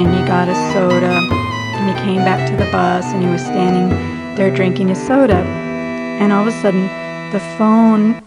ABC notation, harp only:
X:1
M:3/4
L:1/8
Q:1/4=132
K:Em
V:1 name="Harp"
[B,^DF]2 [B,DF]4 | z2 [EAc]2 [CEA]2- | [CEA]2 [B,^DA]2 [B,DA]2- | [B,^DA]2 [B,EG]2 [B,EG]2- |
[B,EG]6- | [B,EG]6 |]
V:2 name="Harp" clef=bass
z2 ^D,2 B,,2 | A,,4 C,2 | z2 C,2 ^D,2 | E,2 C,2 D,2 |
[E,B,EGe]6- | [E,B,EGe]6 |]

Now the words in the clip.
and he got a soda and he came back to the bus and he was standing there drinking his soda. And all of a sudden, the phone